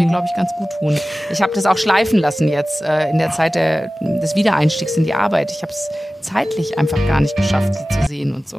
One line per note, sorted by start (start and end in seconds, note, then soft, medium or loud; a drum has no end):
0.09 0.35 F5 loud
0.36 0.60 F5 loud
0.62 1.37 D5 medium
1.42 1.68 A#4 medium
1.68 2.22 A4 medium
2.21 2.47 C5 medium
2.47 3.01 D5 medium
3.00 3.45 F5 medium
3.46 3.52 F5 medium
3.53 4.07 E5 medium
4.06 4.60 D5 medium
4.60 4.86 C5 medium
4.86 5.12 A#4 medium
5.13 6.14 D5 medium
6.44 6.71 A4 medium
6.71 7.25 A#4 medium
6.96 7.18 G1 loud
6.96 7.12 F4 medium
6.96 7.10 A#4 medium
6.96 7.09 D5 medium
7.11 muted clean electric guitar stroke medium
7.22 7.78 D5 loud
7.22 muted clean electric guitar stroke soft
7.37 7.47 G2 medium
7.37 7.47 F4 medium
7.37 7.47 A#4 medium
7.37 7.47 D5 medium
7.48 7.71 G2 loud
7.48 7.65 F4 medium
7.48 7.64 A#4 medium
7.48 7.63 D5 loud
7.64 muted clean electric guitar stroke medium
7.75 8.03 E5 loud
7.75 muted clean electric guitar stroke soft
7.90 8.00 G1 medium
7.90 8.00 F4 medium
7.90 8.01 A#4 medium
7.90 8.00 D5 medium
8.01 8.07 D2 loud
8.01 8.07 F4 medium
8.01 8.07 C5 loud
8.01 8.07 D5 loud
8.01 8.07 F5 loud